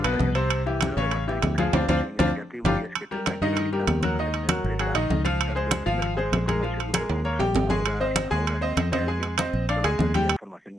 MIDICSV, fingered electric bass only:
0, 0, Header, 1, 2, 480
1, 0, Start_track
1, 0, Tempo, 305966
1, 802, Time_signature, 4, 2, 24, 8
1, 16261, End_track
2, 0, Start_track
2, 0, Title_t, "Fingered electric bass"
2, 0, Program_c, 0, 33
2, 74, Note_on_c, 0, 35, 68
2, 300, Note_off_c, 0, 35, 0
2, 315, Note_on_c, 0, 36, 88
2, 1432, Note_off_c, 0, 36, 0
2, 1519, Note_on_c, 0, 33, 85
2, 2191, Note_off_c, 0, 33, 0
2, 2245, Note_on_c, 0, 38, 84
2, 2691, Note_off_c, 0, 38, 0
2, 2718, Note_on_c, 0, 38, 93
2, 2899, Note_off_c, 0, 38, 0
2, 2955, Note_on_c, 0, 38, 86
2, 3137, Note_off_c, 0, 38, 0
2, 3442, Note_on_c, 0, 38, 90
2, 3622, Note_off_c, 0, 38, 0
2, 4146, Note_on_c, 0, 31, 86
2, 4333, Note_off_c, 0, 31, 0
2, 5358, Note_on_c, 0, 43, 79
2, 6031, Note_off_c, 0, 43, 0
2, 6076, Note_on_c, 0, 39, 88
2, 7194, Note_off_c, 0, 39, 0
2, 7283, Note_on_c, 0, 32, 83
2, 7731, Note_off_c, 0, 32, 0
2, 7758, Note_on_c, 0, 34, 68
2, 7985, Note_off_c, 0, 34, 0
2, 8006, Note_on_c, 0, 37, 85
2, 9120, Note_off_c, 0, 37, 0
2, 9200, Note_on_c, 0, 32, 81
2, 9873, Note_off_c, 0, 32, 0
2, 9918, Note_on_c, 0, 34, 85
2, 11035, Note_off_c, 0, 34, 0
2, 11131, Note_on_c, 0, 39, 83
2, 11575, Note_off_c, 0, 39, 0
2, 11604, Note_on_c, 0, 34, 66
2, 11828, Note_off_c, 0, 34, 0
2, 11847, Note_on_c, 0, 32, 83
2, 12960, Note_off_c, 0, 32, 0
2, 13043, Note_on_c, 0, 39, 77
2, 13714, Note_off_c, 0, 39, 0
2, 13758, Note_on_c, 0, 41, 88
2, 14874, Note_off_c, 0, 41, 0
2, 14958, Note_on_c, 0, 34, 77
2, 15408, Note_off_c, 0, 34, 0
2, 15442, Note_on_c, 0, 38, 71
2, 15666, Note_off_c, 0, 38, 0
2, 15677, Note_on_c, 0, 39, 90
2, 16261, Note_off_c, 0, 39, 0
2, 16261, End_track
0, 0, End_of_file